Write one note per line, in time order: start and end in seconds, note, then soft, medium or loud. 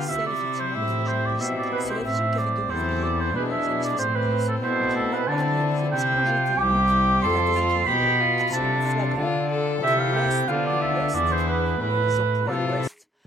0.00 0.11 F5 medium
0.10 0.71 C3 soft
0.10 0.78 C3 medium
0.10 1.37 E4 medium
0.10 0.26 E5 medium
0.26 0.61 D5 medium
0.60 0.74 C5 medium
0.75 1.36 A2 soft
0.75 1.43 A2 medium
0.75 1.36 C4 soft
0.75 1.36 E4 soft
0.75 1.37 G4 soft
0.75 1.09 E5 medium
1.07 1.27 C5 medium
1.26 1.42 D5 medium
1.40 2.01 B2 medium
1.40 2.05 B2 medium
1.40 2.00 C4 soft
1.40 2.01 E4 soft
1.40 2.07 E4 medium
1.40 2.01 G4 soft
1.40 1.56 E5 medium
1.57 1.72 D5 medium
1.72 1.80 B4 medium
1.90 1.97 C5 medium
2.05 2.65 A2 soft
2.05 2.68 A2 medium
2.05 2.71 C4 medium
2.05 2.39 E5 medium
2.38 2.72 D5 medium
2.70 3.30 E2 soft
2.70 3.36 E2 medium
2.70 3.30 C4 soft
2.70 3.34 E4 medium
2.70 3.31 E4 soft
2.70 3.31 A4 soft
2.70 3.04 C5 medium
3.03 3.22 D5 medium
3.20 3.35 C5 medium
3.35 3.99 B2 medium
3.35 3.95 B2 medium
3.35 4.00 D4 medium
3.35 3.95 D4 soft
3.35 3.95 E4 soft
3.35 3.95 G#4 soft
3.35 3.43 B4 medium
3.51 3.82 E5 medium
3.84 3.98 D5 medium
3.98 4.59 A2 medium
3.98 4.62 A2 medium
3.98 4.65 C4 medium
3.98 4.17 C5 medium
4.16 4.47 B4 medium
4.48 4.55 A4 medium
4.63 5.27 B2 medium
4.63 5.25 B2 medium
4.63 5.25 C4 soft
4.63 5.28 E4 medium
4.63 5.25 E4 soft
4.63 5.25 A4 soft
4.63 4.95 C5 medium
4.95 5.14 A4 medium
5.13 5.30 B4 medium
5.28 5.95 D3 medium
5.28 5.89 D3 medium
5.28 5.90 C4 soft
5.28 5.92 D4 medium
5.28 5.90 E4 soft
5.28 5.90 A4 medium
5.28 5.70 A5 loud
5.92 6.59 C3 medium
5.92 6.55 C3 medium
5.92 6.28 E4 medium
5.92 6.60 G5 loud
6.26 6.59 F4 medium
6.59 7.20 C2 medium
6.59 7.25 C2 medium
6.59 7.20 C4 soft
6.59 7.20 E4 soft
6.59 7.25 G4 medium
6.59 7.20 G4 medium
6.59 7.24 D6 loud
7.22 7.88 F2 medium
7.22 7.84 F2 medium
7.22 7.84 C4 soft
7.22 7.84 F4 medium
7.22 7.57 A4 medium
7.22 7.85 A4 medium
7.22 7.88 C6 medium
7.56 7.86 F4 medium
7.86 8.49 B2 medium
7.86 8.52 B2 medium
7.86 8.22 G4 medium
7.86 8.52 B5 loud
8.20 8.55 F4 medium
8.52 9.14 C3 medium
8.52 9.19 C3 medium
8.52 9.14 D4 soft
8.52 8.87 E4 medium
8.52 9.14 F4 soft
8.52 9.14 A4 medium
8.52 9.16 A5 medium
8.85 9.18 D4 medium
9.17 9.78 D3 medium
9.17 9.82 D3 medium
9.17 9.79 D4 medium
9.17 9.79 F4 medium
9.17 9.50 F4 medium
9.17 9.79 A4 medium
9.51 9.85 A4 medium
9.83 10.44 C3 medium
9.83 10.47 C3 medium
9.83 10.44 C4 soft
9.83 10.44 E4 soft
9.83 10.49 G4 medium
9.83 10.44 A4 soft
9.83 10.01 E5 loud
10.00 10.14 F5 medium
10.15 10.50 G5 loud
10.48 11.10 D3 medium
10.48 11.16 D3 medium
10.48 11.10 B3 soft
10.48 11.10 D4 soft
10.48 11.13 F4 medium
10.48 11.10 A4 soft
10.48 10.64 F5 medium
10.65 10.83 D5 medium
10.81 11.16 E5 medium
11.14 11.77 E2 medium
11.14 11.80 E2 medium
11.14 11.77 B3 soft
11.14 11.77 D4 soft
11.14 11.79 E4 medium
11.14 11.77 G#4 soft
11.14 11.33 D5 medium
11.32 11.48 C5 medium
11.48 11.81 B4 medium
11.80 12.44 A2 soft
11.80 12.50 A2 medium
11.80 12.40 E4 medium
11.80 12.49 B4 medium
12.47 12.88 C3 soft
12.47 12.88 C3 medium
12.47 12.88 C4 soft
12.47 12.88 E4 soft
12.47 12.81 F4 medium
12.47 12.88 A4 medium
12.47 12.88 A4 soft
12.79 12.88 E4 medium